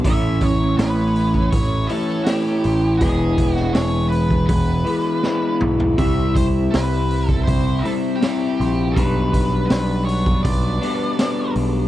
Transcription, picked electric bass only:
0.05 A1
0.78 A1
1.53 A1
2.65 A1
3.01 E1
3.76 E1
4.49 E1
5.62 B1
5.98 C2
6.75 C2
7.47 C2
8.60 A#1
8.97 B1
9.71 B1
10.45 B1
11.56 B1

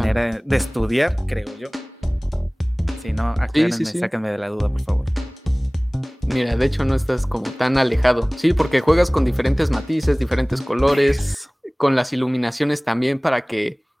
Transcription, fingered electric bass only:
0.03 G1
0.32 muted fingered electric bass stroke
0.51 G2
0.79 G1
1.08 G1
1.18 F#1
2.03 E1
2.22 F1
2.32 E1
2.61 muted fingered electric bass stroke
2.79 E2
3.08 D2
3.36 A1
4.60 C2
4.89 C2
5.47 C2
5.75 muted fingered electric bass stroke
5.94 C3
6.23 C2
6.32 muted fingered electric bass stroke
6.51 C2
6.61 G1
7.18 F#1
7.75 muted fingered electric bass stroke
7.94 B1
8.22 G1
8.51 F#1
8.89 A1
9.08 C#2
9.17 C2
9.46 C2
10.03 C2
10.32 muted fingered electric bass stroke
10.51 C3
10.79 C2
10.90 muted fingered electric bass stroke
11.08 C2
11.18 G1

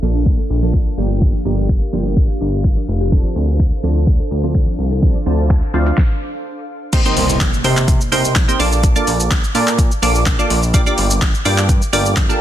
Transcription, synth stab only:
0.02 F3 A#3 D4 A4
0.62 F3 A#3 D4 A4
0.97 F3 A#3 D4 G4
1.45 F3 A#3 D4 G4
1.93 F3 A#3 D4 G4
3.12 F3 C4 D4 A4
3.83 F3 C4 D4 A4
4.43 F3 C4 D4 A4
5.02 F3 C4 D4 A4
5.26 F3 C4 D4 A4
5.74 F3 C4 D4 F4
6.93 A#3 C4 D#4 G4 C5
7.05 A#3 C4 D#4 G4 C5
7.64 A#3 C4 D#4 G4 C5
8.12 A#3 C4 D#4 G4 C5
8.48 A#3 C4 D#4 G4 C5
8.59 A#3 D4 F4 A4 D5
8.96 A#3 D4 F4 A4 D5
9.55 A#3 D4 F4 A4 D5
10.02 A#3 D4 F4 A4 D5
10.39 A#3 D4 F4 A4 D5
10.74 A#3 D4 F4 G4 D5
10.86 A#3 D4 F4 G4 D5
11.45 A#3 D4 F4 G4 D5
11.93 A#3 D4 F4 G4 D5
12.29 A#3 D4 F4 G4 A4

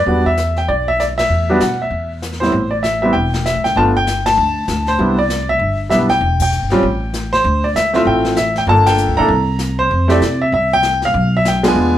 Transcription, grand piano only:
Already playing: D5
0.07 G3 B3 D4 F#4
0.26 E5
0.58 G5
0.69 D5
0.88 E5
1.00 D5
1.18 E5
1.49 G3 B3 D4 F#4
1.61 F#5
1.82 E5
2.40 A2 G3 B3 C4 E4 C5
2.71 D5
2.83 E5
3.02 G3 B3 C4 E4 E5
3.13 G5
3.46 E5
3.64 G5
3.76 A3 B3 D4 F4 A5
3.97 G5
4.26 A5
4.88 C5
4.99 G3 B3 D4 E4
5.19 D5
5.49 E5
5.89 G3 B3 D4 E4 E5
6.10 G5
6.42 G5
6.72 G3 C4 C#4 F4
7.33 C5
7.64 D5
7.76 E5
7.93 A3 C4 E4 F4 E5
8.07 G5
8.37 E5
8.58 G5
8.68 A#3 D4 F4 A4 A5
8.86 G5
9.17 A#3 D4 E4 A4 A#5
9.79 C5
10.08 A3 C4 E4 G4 D5
10.42 E5
10.54 E5
10.73 G5
11.05 F5
11.37 E5
11.48 G5
11.63 G#3 B3 D4 F4
11.68 G#5

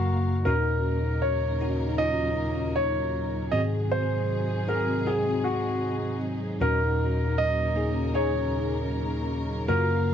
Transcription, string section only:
Already playing: C#3 F#3 A#3 A#4 F5
0.44 C#3 F#3 A#3 D#4 A#4
3.53 C3 G#3 D#4 G#4
6.61 C#3 A#3 A#4
9.68 A#3 F5

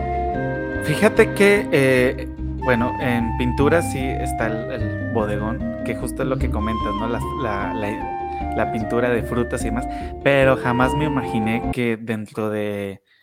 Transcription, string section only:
Already playing: G3 A#3 F4
0.34 C3 A#3 D#4
10.42 F3 A3 C4

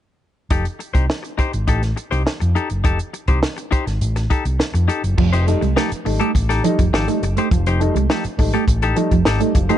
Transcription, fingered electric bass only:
0.51 F1
0.95 C2
1.39 muted fingered electric bass stroke
1.54 G#1
1.68 A1
2.12 C2
2.42 F2
2.71 F#1
2.85 F1
3.28 C2
3.73 muted fingered electric bass stroke
3.87 G#1
4.02 A1
4.45 C2
4.74 F2
5.04 F#1
5.18 F1
5.62 C2
5.92 muted fingered electric bass stroke
6.06 G#1
6.35 A1
6.79 F1
6.93 G#1
7.23 F#1
7.52 F1
7.95 C2
8.25 muted fingered electric bass stroke
8.39 G#1
8.68 A1
9.12 F1
9.26 G#1
9.55 F#1

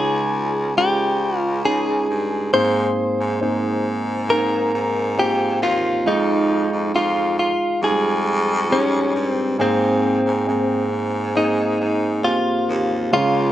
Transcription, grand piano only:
Already playing: C#3 G#3 C#4 D#4 F4
0.76 G#3 C#4 F4
1.64 C#4 D#4 G#4
2.53 G#2 A#3 C4 G#4
3.41 A#3 C4 D#4
4.29 A#3 C4 D#4
5.17 A#3 C4 F4
6.05 G#3 D#4 F4
6.94 G#3 D#4 F4
7.82 G3 D#4 F4
7.88 G#3
8.70 D#4 G4 G#4
9.58 G#2 A#3 C4 G#4
10.47 A#3 C4 G#4
11.35 A#3 C4 G#4
12.23 A#3 C4 G4
13.11 C#3 G#3 C#4 F4

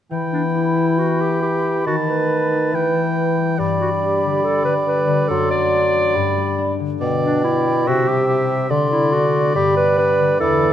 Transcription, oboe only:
0.12 G5
1.87 A5
2.75 G5
3.59 D5
7.00 D5
7.87 E5
8.70 D5
10.41 D5

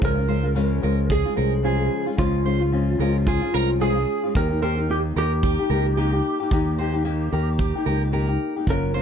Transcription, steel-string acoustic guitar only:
0.28 C5
0.83 A#4
1.10 G#4
1.37 A#4
1.65 G#4
2.45 C5
3.00 A#4
3.27 G#4
3.54 A#4
3.81 G#4
4.62 C5
5.16 A#4
5.43 G4
5.70 A#4
5.97 G4
6.79 C5
7.33 A#4
7.59 G4
7.86 A#4
8.13 A#4
8.94 C5

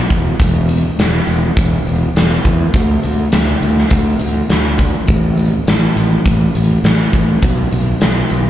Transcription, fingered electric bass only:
0.10 E1
0.40 E1
0.98 E1
1.27 E1
1.57 E1
1.84 E1
2.15 E1
2.45 E2
2.74 D2
3.04 D2
3.33 D2
3.62 D2
3.91 D2
4.21 D2
4.49 D2
5.08 A1
5.67 A1
5.96 A1
6.26 A1
6.55 A1
6.83 A1
7.14 A1
7.43 B1
7.72 B1
8.02 B1
8.31 B1

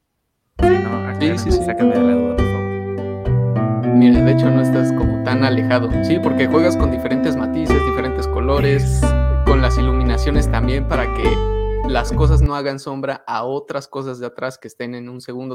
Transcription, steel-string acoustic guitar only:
0.59 G2 G4
0.92 D4
1.21 D4
1.49 D3
1.55 F4
1.80 B3
1.95 D4
2.38 G2 G4
2.98 D4
3.25 G2
3.56 A2
3.83 B2
4.14 C3 E4
4.43 C4
4.73 E4
5.00 E3
5.31 C4
5.92 C3 E4
6.23 C4
6.51 E4
6.81 E3
7.10 C4
7.67 G2 G4
7.98 D4
8.57 D3
9.02 D4
9.47 G2 G4
9.77 D4
10.06 D4
10.35 D3
10.63 D4
10.94 G4
11.22 G2 A4
11.84 D4
12.11 D3

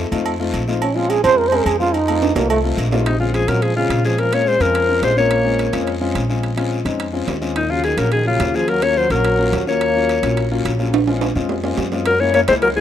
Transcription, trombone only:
Already playing: A3
0.82 C#4
0.95 F4
1.10 G#4
1.24 C5
1.38 A#4
1.48 C5
1.57 A#4
1.66 G#4
1.80 F4
1.94 D#4
2.36 A#3
2.50 A3
3.06 C3
3.19 C#3
3.34 F3
3.48 F#3
3.62 F3
3.77 C#3
4.05 F3
4.19 F3
4.33 A#3
4.48 G#3
4.61 F3
5.03 G#3
5.18 A#3
7.56 A#2
7.71 C#3
7.84 D#3
7.99 F#3
8.13 D#3
8.27 C#3
8.55 F3
8.69 F#3
8.84 A#3
8.98 F#3
9.11 F#3
9.68 A#3
12.06 F#3
12.20 A#3
12.34 A#3
12.48 G#3
12.62 F#3
12.76 E3

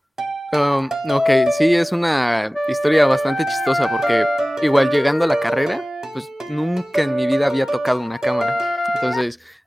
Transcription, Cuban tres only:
0.18 G5
0.54 A5
0.91 F5
1.09 E5
1.46 D5
3.11 A4
3.47 F4
3.83 A4
4.02 D4
4.38 D4
4.57 A#4
4.75 D4
4.94 A#4
5.30 D5
5.48 A#4
5.66 F4
6.03 A4
6.40 F4
6.77 A4
6.95 D4
7.31 D4
7.50 A#4
7.68 D4
7.86 A#4
8.23 D5
8.41 A#4
8.60 F4
8.96 A4

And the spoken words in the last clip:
Um, ok, sí, es una historia bastante chistosa porque igual llegando a la carrera, pues nunca en mi vida había tocado una cámara. Entonces,